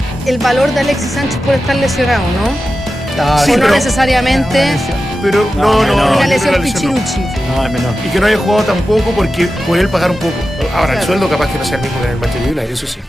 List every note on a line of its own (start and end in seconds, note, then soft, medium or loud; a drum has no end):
0.00 0.09 E2 medium
0.00 0.10 B2 loud
0.00 open hi-hat medium
0.11 0.20 E1 medium
0.11 0.19 E2 medium
0.11 0.20 B2 medium
0.20 0.40 E1 medium
0.20 0.37 E2 medium
0.20 0.38 B2 medium
0.20 open hi-hat medium
0.40 0.79 D2 medium
0.40 0.81 D3 medium
0.40 0.82 A3 loud
0.40 0.82 D4 medium
0.40 snare loud
0.40 open hi-hat medium
0.61 open hi-hat medium
0.81 0.91 B1 loud
0.81 0.90 B2 loud
0.81 0.92 F#3 loud
0.81 snare medium
0.91 1.11 E1 medium
0.91 1.08 E2 medium
0.91 1.08 B2 medium
0.91 snare medium
1.02 snare medium
1.12 1.22 E1 medium
1.12 1.23 E2 medium
1.12 1.22 B2 medium
1.12 snare medium
1.22 1.33 D2 loud
1.22 1.32 D3 medium
1.22 1.33 A3 medium
1.22 high tom medium
1.33 1.43 E1 medium
1.33 1.42 E2 medium
1.33 1.43 B2 medium
1.33 high tom medium
1.43 1.53 F1 medium
1.43 1.53 F2 medium
1.43 1.53 C3 loud
1.43 high tom medium
1.54 1.64 E1 medium
1.54 1.64 E2 medium
1.54 1.63 B2 medium
1.54 mid tom medium
1.64 1.74 C2 loud
1.64 1.74 C3 medium
1.64 1.74 G3 medium
1.64 mid tom medium
1.74 1.84 A1 medium
1.74 1.83 A2 medium
1.74 1.84 E3 medium
1.74 mid tom medium
1.83 2.04 B1 medium
1.83 2.03 B2 medium
1.83 2.04 F#3 medium
1.83 2.05 B3 medium
1.83 mid tom medium
1.95 mid tom medium
2.04 2.24 E1 medium
2.04 2.25 E2 medium
2.04 2.25 B2 medium
2.04 2.25 E3 loud
2.04 mid tom medium
2.15 floor tom medium
2.25 2.45 A#1 medium
2.25 2.45 A#2 medium
2.25 2.46 F3 medium
2.25 2.46 A#3 medium
2.25 floor tom medium
2.35 floor tom medium
2.45 2.59 E1 medium
2.45 2.66 E2 medium
2.45 2.66 B2 medium
2.45 2.66 E3 medium
2.45 2.87 E5 medium
2.45 kick loud
2.45 crash loud
2.66 2.80 E1 medium
2.66 2.85 E2 medium
2.66 2.86 B2 medium
2.66 kick medium
2.66 open hi-hat medium
2.86 3.01 E1 medium
2.86 3.06 E2 medium
2.86 3.06 B2 medium
2.86 3.08 E5 medium
2.86 snare loud
2.86 open hi-hat medium
3.07 3.21 E1 medium
3.07 3.27 E2 medium
3.07 3.28 B2 medium
3.07 3.28 E3 loud
3.07 3.69 D5 medium
3.07 open hi-hat medium
3.27 3.41 E1 medium
3.27 3.47 E2 medium
3.27 3.47 B2 medium
3.27 kick medium
3.27 open hi-hat medium
3.48 3.62 D2 medium
3.48 3.67 E2 medium
3.48 3.68 B2 medium
3.48 open hi-hat soft
3.68 3.83 E1 medium
3.68 3.88 E2 medium
3.68 3.89 B2 medium
3.68 3.89 E3 medium
3.68 4.11 D5 medium
3.68 snare loud
3.68 open hi-hat medium
3.89 4.03 E1 medium
3.89 4.08 E2 medium
3.89 4.08 B2 medium
3.89 kick medium
3.89 open hi-hat medium
4.10 4.24 E1 medium
4.10 4.29 E2 medium
4.10 4.29 B2 medium
4.10 4.30 E3 loud
4.10 4.49 E5 loud
4.10 kick loud
4.10 open hi-hat medium
4.30 4.44 E1 medium
4.30 4.49 E2 medium
4.30 4.50 B2 medium
4.30 kick medium
4.30 open hi-hat medium
4.50 4.64 E1 medium
4.50 4.70 E2 medium
4.50 4.70 B2 medium
4.50 5.49 G5 medium
4.50 snare loud
4.50 open hi-hat medium
4.71 4.85 E1 medium
4.71 4.91 E2 medium
4.71 4.91 B2 medium
4.71 4.91 E3 medium
4.71 open hi-hat medium
4.92 5.05 A#1 medium
4.92 5.11 A#2 medium
4.92 5.12 F3 medium
4.92 5.12 A#3 loud
4.92 kick medium
4.92 open hi-hat medium
5.11 5.25 F2 medium
5.11 5.31 A#2 medium
5.11 5.31 F3 medium
5.11 open hi-hat medium
5.32 5.46 G1 medium
5.32 5.52 G2 medium
5.32 5.52 D3 medium
5.32 5.52 G3 medium
5.32 snare loud
5.32 open hi-hat medium
5.52 5.66 G1 medium
5.52 5.72 G2 medium
5.52 5.72 D3 medium
5.52 kick medium
5.52 open hi-hat soft
5.72 5.87 E1 medium
5.72 5.92 E2 medium
5.72 5.93 B2 medium
5.72 5.93 E3 loud
5.72 6.15 E5 medium
5.72 kick loud
5.72 open hi-hat medium
5.93 6.07 E1 medium
5.93 6.12 E2 medium
5.93 6.12 B2 medium
5.93 kick medium
5.93 open hi-hat medium
6.14 6.28 E1 medium
6.14 6.33 E2 medium
6.14 6.33 B2 medium
6.14 6.55 A5 loud
6.14 snare loud
6.14 open hi-hat medium
6.34 6.48 E1 medium
6.34 6.53 E2 medium
6.34 6.53 B2 medium
6.34 6.54 E3 loud
6.34 open hi-hat medium
6.54 6.68 E1 medium
6.54 6.73 E2 medium
6.54 6.73 B2 medium
6.54 6.96 G5 medium
6.54 kick medium
6.54 open hi-hat medium
6.75 6.88 D2 medium
6.75 6.94 E2 medium
6.75 6.94 B2 medium
6.75 open hi-hat medium
6.95 7.09 E1 medium
6.95 7.15 E2 medium
6.95 7.15 B2 medium
6.95 7.15 E3 loud
6.95 7.34 F#5 loud
6.95 snare loud
6.95 open hi-hat medium
7.16 7.29 E1 medium
7.16 7.35 E2 medium
7.16 7.35 B2 medium
7.16 kick medium
7.16 open hi-hat medium
7.35 7.50 E1 medium
7.35 7.55 E2 medium
7.35 7.55 B2 loud
7.35 7.56 E3 loud
7.35 7.76 E5 medium
7.35 kick loud
7.35 open hi-hat medium
7.56 7.70 E1 medium
7.56 7.75 E2 medium
7.56 7.75 B2 medium
7.56 kick medium
7.56 open hi-hat medium
7.77 7.91 E1 medium
7.77 7.96 E2 medium
7.77 7.96 B2 medium
7.77 8.19 E5 loud
7.77 snare loud
7.77 open hi-hat medium
7.97 8.11 B1 medium
7.97 8.17 E2 medium
7.97 8.16 B2 medium
7.97 8.17 E3 medium
7.97 open hi-hat medium
8.08 snare soft
8.17 8.31 C2 medium
8.17 8.36 C3 medium
8.17 8.36 G3 loud
8.17 8.37 C4 medium
8.17 8.75 C5 medium
8.17 kick medium
8.17 open hi-hat medium
8.37 8.51 F#2 medium
8.37 8.56 C3 medium
8.37 8.56 G3 medium
8.37 open hi-hat medium
8.57 8.72 F1 medium
8.57 8.77 F2 medium
8.57 8.77 C3 medium
8.57 8.77 F3 medium
8.57 snare loud
8.57 open hi-hat medium
8.78 8.92 F1 medium
8.78 8.97 F2 medium
8.78 8.97 C3 medium
8.78 kick medium
8.78 open hi-hat soft
8.98 9.13 E1 medium
8.98 9.17 E2 medium
8.98 9.18 B2 medium
8.98 9.18 E3 medium
8.98 9.36 E5 medium
8.98 kick loud
8.98 open hi-hat medium
9.19 9.33 E1 medium
9.19 9.37 E2 medium
9.19 9.38 B2 medium
9.19 kick medium
9.19 open hi-hat medium
9.37 9.54 E1 medium
9.37 9.58 E2 medium
9.37 9.58 B2 medium
9.37 9.57 E5 medium
9.37 snare loud
9.37 open hi-hat medium
9.58 9.74 E1 medium
9.58 9.79 E2 medium
9.58 9.79 B2 medium
9.58 9.79 E3 loud
9.58 10.03 D5 loud
9.58 open hi-hat medium
9.80 9.94 E1 medium
9.80 9.99 E2 medium
9.80 9.99 B2 medium
9.80 kick medium
9.80 open hi-hat medium
10.00 10.14 D2 medium
10.00 10.19 E2 medium
10.00 10.19 B2 medium
10.00 10.16 C5 loud
10.00 open hi-hat medium
10.20 10.34 E1 medium
10.20 10.40 E2 medium
10.20 10.40 B2 loud
10.20 10.40 E3 medium
10.20 10.61 D5 medium
10.20 snare loud
10.20 open hi-hat medium
10.41 10.55 E1 medium
10.41 10.60 E2 medium
10.41 10.60 B2 medium
10.41 kick medium
10.41 open hi-hat medium
10.61 10.75 E1 medium
10.61 10.81 E2 medium
10.61 10.81 B2 medium
10.61 10.81 E3 loud
10.61 11.04 E5 loud
10.61 kick loud
10.61 open hi-hat medium
10.81 10.95 E1 medium
10.81 11.01 E2 medium
10.81 11.01 B2 medium
10.81 kick medium
10.81 open hi-hat medium
11.01 11.15 E1 medium
11.01 11.20 E2 medium
11.01 11.21 B2 medium
11.01 12.00 G5 medium
11.01 snare loud
11.01 open hi-hat medium
11.21 11.36 E1 medium
11.21 11.41 E2 medium
11.21 11.42 B2 medium
11.21 11.42 E3 loud
11.21 open hi-hat medium
11.42 11.56 A#1 medium
11.42 11.62 A#2 medium
11.42 11.62 F3 medium
11.42 11.62 A#3 loud
11.42 kick medium
11.42 open hi-hat medium
11.62 11.76 F2 medium
11.62 11.82 A#2 medium
11.62 11.82 F3 medium
11.62 open hi-hat medium
11.83 11.97 G1 medium
11.83 12.03 G2 medium
11.83 12.03 D3 medium
11.83 12.03 G3 medium
11.83 snare loud
11.83 open hi-hat medium
12.03 12.17 G1 medium
12.03 12.23 G2 medium
12.03 12.23 D3 medium
12.03 kick medium
12.03 open hi-hat soft
12.24 12.37 E1 medium
12.24 12.44 E2 loud
12.24 12.44 B2 loud
12.24 12.44 E3 medium
12.24 12.51 E5 medium
12.24 kick loud
12.24 open hi-hat medium
12.44 12.51 E1 medium
12.44 12.51 E2 medium
12.44 12.51 B2 medium
12.44 kick medium
12.44 open hi-hat medium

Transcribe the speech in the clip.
el valor de Alexis Sánchez por estar lesionado, ¿no? Ah, Sí, o no pero- necesariamente. Pero No, no, no, no, una lesión no. pichiruchi. No, es menor. Y que no haya jugado tampoco porque por él pagar un poco. Ahora, el Claro. sueldo capaz que no sea el mismo que en el Manchester United, eso sí.